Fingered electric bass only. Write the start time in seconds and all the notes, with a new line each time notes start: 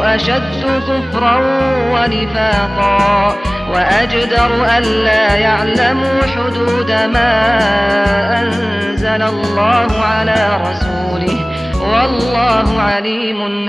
Already playing: C#2
0.21 D#2
0.67 E2
1.60 D#2
2.06 C#2
2.53 B1
3.45 F#1
4.37 C#2
5.29 D#2
5.75 F2
6.22 F#2
7.14 C#2
8.06 F#2
8.97 G#2
9.43 F#2
9.89 E2
10.35 F#2
10.81 E2
11.26 D#2
11.73 C#2
12.18 B1
12.65 C#2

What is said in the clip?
أشد كفرا ونفاقا وأجدر ألا يعلموا حدود ما أنزل الله على رسوله والله عليم